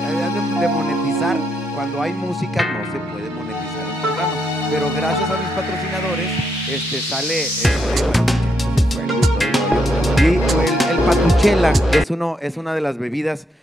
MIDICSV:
0, 0, Header, 1, 9, 480
1, 0, Start_track
1, 0, Key_signature, -5, "minor"
1, 0, Tempo, 631579
1, 52, Time_signature, 4, 2, 24, 8
1, 9150, End_track
2, 0, Start_track
2, 0, Title_t, "String section"
2, 0, Program_c, 0, 48
2, 0, Note_on_c, 0, 61, 73
2, 0, Note_on_c, 0, 70, 72
2, 0, Note_on_c, 0, 80, 75
2, 1973, Note_off_c, 0, 70, 0
2, 1974, Note_on_c, 0, 63, 68
2, 1975, Note_off_c, 0, 80, 0
2, 1976, Note_off_c, 0, 61, 0
2, 2155, Note_on_c, 0, 69, 73
2, 2652, Note_on_c, 0, 78, 85
2, 4850, Note_off_c, 0, 78, 0
2, 4853, Note_off_c, 0, 63, 0
2, 4854, Note_off_c, 0, 69, 0
2, 5811, Note_on_c, 0, 61, 82
2, 6043, Note_on_c, 0, 70, 80
2, 7182, Note_on_c, 0, 80, 71
2, 9150, Note_off_c, 0, 61, 0
2, 9150, Note_off_c, 0, 70, 0
2, 9150, Note_off_c, 0, 80, 0
2, 9150, End_track
3, 0, Start_track
3, 0, Title_t, "Analog synth lead"
3, 0, Program_c, 1, 81
3, 424, Note_on_c, 1, 65, 92
3, 1091, Note_off_c, 1, 65, 0
3, 3065, Note_on_c, 1, 69, 86
3, 3133, Note_off_c, 1, 69, 0
3, 3168, Note_on_c, 1, 69, 81
3, 3257, Note_off_c, 1, 69, 0
3, 3890, Note_on_c, 1, 69, 83
3, 3978, Note_off_c, 1, 69, 0
3, 4028, Note_on_c, 1, 69, 70
3, 4094, Note_off_c, 1, 69, 0
3, 6908, Note_on_c, 1, 70, 85
3, 6974, Note_off_c, 1, 70, 0
3, 7013, Note_on_c, 1, 70, 80
3, 7099, Note_off_c, 1, 70, 0
3, 7251, Note_on_c, 1, 68, 96
3, 7426, Note_off_c, 1, 68, 0
3, 8104, Note_on_c, 1, 65, 97
3, 8772, Note_off_c, 1, 65, 0
3, 9150, End_track
4, 0, Start_track
4, 0, Title_t, "Clav"
4, 0, Program_c, 2, 7
4, 0, Note_on_c, 2, 46, 67
4, 0, Note_on_c, 2, 61, 63
4, 0, Note_on_c, 2, 65, 62
4, 0, Note_on_c, 2, 68, 63
4, 0, Note_on_c, 2, 72, 77
4, 1946, Note_off_c, 2, 61, 0
4, 1946, Note_off_c, 2, 68, 0
4, 1947, Note_off_c, 2, 46, 0
4, 1947, Note_off_c, 2, 65, 0
4, 1947, Note_off_c, 2, 72, 0
4, 1969, Note_on_c, 2, 66, 65
4, 1970, Note_on_c, 2, 53, 69
4, 1970, Note_on_c, 2, 69, 65
4, 1970, Note_on_c, 2, 72, 76
4, 1971, Note_on_c, 2, 63, 66
4, 4851, Note_off_c, 2, 53, 0
4, 4851, Note_off_c, 2, 63, 0
4, 4851, Note_off_c, 2, 66, 0
4, 4851, Note_off_c, 2, 69, 0
4, 4851, Note_off_c, 2, 72, 0
4, 5813, Note_on_c, 2, 61, 86
4, 5813, Note_on_c, 2, 65, 80
4, 5813, Note_on_c, 2, 72, 99
4, 5814, Note_on_c, 2, 68, 81
4, 5897, Note_off_c, 2, 61, 0
4, 5897, Note_off_c, 2, 65, 0
4, 5897, Note_off_c, 2, 68, 0
4, 5897, Note_off_c, 2, 72, 0
4, 7149, Note_on_c, 2, 68, 73
4, 7150, Note_on_c, 2, 65, 77
4, 7151, Note_on_c, 2, 61, 84
4, 7151, Note_on_c, 2, 72, 95
4, 7251, Note_off_c, 2, 65, 0
4, 7251, Note_off_c, 2, 68, 0
4, 7252, Note_off_c, 2, 61, 0
4, 7252, Note_off_c, 2, 72, 0
4, 7732, Note_on_c, 2, 61, 86
4, 7732, Note_on_c, 2, 68, 80
4, 7733, Note_on_c, 2, 65, 82
4, 7733, Note_on_c, 2, 72, 99
4, 7816, Note_off_c, 2, 61, 0
4, 7816, Note_off_c, 2, 68, 0
4, 7817, Note_off_c, 2, 65, 0
4, 7817, Note_off_c, 2, 72, 0
4, 9067, Note_on_c, 2, 61, 83
4, 9067, Note_on_c, 2, 65, 79
4, 9067, Note_on_c, 2, 72, 91
4, 9068, Note_on_c, 2, 68, 78
4, 9150, Note_off_c, 2, 61, 0
4, 9150, Note_off_c, 2, 65, 0
4, 9150, Note_off_c, 2, 68, 0
4, 9150, Note_off_c, 2, 72, 0
4, 9150, End_track
5, 0, Start_track
5, 0, Title_t, "Ambient pad"
5, 0, Program_c, 3, 92
5, 0, Note_on_c, 3, 46, 78
5, 0, Note_on_c, 3, 56, 71
5, 0, Note_on_c, 3, 61, 86
5, 1942, Note_off_c, 3, 56, 0
5, 1943, Note_off_c, 3, 46, 0
5, 1943, Note_off_c, 3, 61, 0
5, 1968, Note_on_c, 3, 41, 77
5, 1969, Note_on_c, 3, 51, 73
5, 1970, Note_on_c, 3, 57, 86
5, 5779, Note_off_c, 3, 41, 0
5, 5780, Note_off_c, 3, 51, 0
5, 5780, Note_off_c, 3, 57, 0
5, 5816, Note_on_c, 3, 56, 76
5, 5819, Note_on_c, 3, 49, 86
5, 5819, Note_on_c, 3, 58, 90
5, 9150, Note_off_c, 3, 49, 0
5, 9150, Note_off_c, 3, 56, 0
5, 9150, Note_off_c, 3, 58, 0
5, 9150, End_track
6, 0, Start_track
6, 0, Title_t, "FM bass"
6, 0, Program_c, 4, 39
6, 6190, Note_on_c, 4, 34, 106
6, 6647, Note_off_c, 4, 34, 0
6, 9150, End_track
7, 0, Start_track
7, 0, Title_t, "Wobble bass"
7, 0, Program_c, 5, 39
7, 5812, Note_on_c, 5, 34, 100
7, 6167, Note_off_c, 5, 34, 0
7, 7386, Note_on_c, 5, 34, 101
7, 7845, Note_off_c, 5, 34, 0
7, 7865, Note_on_c, 5, 34, 95
7, 8085, Note_off_c, 5, 34, 0
7, 8345, Note_on_c, 5, 34, 100
7, 8674, Note_off_c, 5, 34, 0
7, 8689, Note_on_c, 5, 34, 93
7, 9150, Note_off_c, 5, 34, 0
7, 9150, End_track
8, 0, Start_track
8, 0, Title_t, "Riser"
8, 0, Program_c, 6, 103
8, 1969, Note_on_c, 6, 60, 70
8, 5810, Note_off_c, 6, 60, 0
8, 9150, End_track
9, 0, Start_track
9, 0, Title_t, "Drums"
9, 5812, Note_on_c, 9, 36, 116
9, 5813, Note_on_c, 9, 42, 71
9, 5813, Note_on_c, 9, 49, 106
9, 5888, Note_off_c, 9, 36, 0
9, 5889, Note_off_c, 9, 42, 0
9, 5889, Note_off_c, 9, 49, 0
9, 6054, Note_on_c, 9, 37, 42
9, 6054, Note_on_c, 9, 82, 62
9, 6130, Note_off_c, 9, 37, 0
9, 6130, Note_off_c, 9, 82, 0
9, 6189, Note_on_c, 9, 42, 58
9, 6265, Note_off_c, 9, 42, 0
9, 6292, Note_on_c, 9, 38, 118
9, 6292, Note_on_c, 9, 42, 73
9, 6368, Note_off_c, 9, 38, 0
9, 6368, Note_off_c, 9, 42, 0
9, 6532, Note_on_c, 9, 42, 64
9, 6608, Note_off_c, 9, 42, 0
9, 6668, Note_on_c, 9, 36, 108
9, 6670, Note_on_c, 9, 42, 57
9, 6744, Note_off_c, 9, 36, 0
9, 6746, Note_off_c, 9, 42, 0
9, 6772, Note_on_c, 9, 42, 72
9, 6848, Note_off_c, 9, 42, 0
9, 6909, Note_on_c, 9, 37, 45
9, 6985, Note_off_c, 9, 37, 0
9, 7011, Note_on_c, 9, 36, 108
9, 7012, Note_on_c, 9, 82, 64
9, 7087, Note_off_c, 9, 36, 0
9, 7088, Note_off_c, 9, 82, 0
9, 7147, Note_on_c, 9, 42, 53
9, 7223, Note_off_c, 9, 42, 0
9, 7251, Note_on_c, 9, 38, 120
9, 7251, Note_on_c, 9, 42, 67
9, 7327, Note_off_c, 9, 38, 0
9, 7327, Note_off_c, 9, 42, 0
9, 7492, Note_on_c, 9, 42, 40
9, 7568, Note_off_c, 9, 42, 0
9, 7629, Note_on_c, 9, 42, 58
9, 7705, Note_off_c, 9, 42, 0
9, 7730, Note_on_c, 9, 36, 114
9, 7732, Note_on_c, 9, 42, 71
9, 7806, Note_off_c, 9, 36, 0
9, 7808, Note_off_c, 9, 42, 0
9, 7971, Note_on_c, 9, 37, 41
9, 7971, Note_on_c, 9, 82, 65
9, 8047, Note_off_c, 9, 37, 0
9, 8047, Note_off_c, 9, 82, 0
9, 8107, Note_on_c, 9, 42, 57
9, 8183, Note_off_c, 9, 42, 0
9, 8209, Note_on_c, 9, 38, 125
9, 8209, Note_on_c, 9, 42, 72
9, 8285, Note_off_c, 9, 38, 0
9, 8285, Note_off_c, 9, 42, 0
9, 8449, Note_on_c, 9, 42, 62
9, 8525, Note_off_c, 9, 42, 0
9, 8584, Note_on_c, 9, 42, 58
9, 8586, Note_on_c, 9, 36, 108
9, 8660, Note_off_c, 9, 42, 0
9, 8662, Note_off_c, 9, 36, 0
9, 8687, Note_on_c, 9, 37, 52
9, 8687, Note_on_c, 9, 42, 69
9, 8763, Note_off_c, 9, 37, 0
9, 8763, Note_off_c, 9, 42, 0
9, 8928, Note_on_c, 9, 82, 63
9, 8929, Note_on_c, 9, 36, 68
9, 9004, Note_off_c, 9, 82, 0
9, 9005, Note_off_c, 9, 36, 0
9, 9065, Note_on_c, 9, 42, 55
9, 9141, Note_off_c, 9, 42, 0
9, 9150, End_track
0, 0, End_of_file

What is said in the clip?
ha de- de monetizar. Cuando hay música no se puede monetizar un programa, pero gracias a mis patrocinadores este, sale, eh, sale para los muchachos el sueldo y todo el rollo. Y el, el patuchela es, uno, es una de las bebidas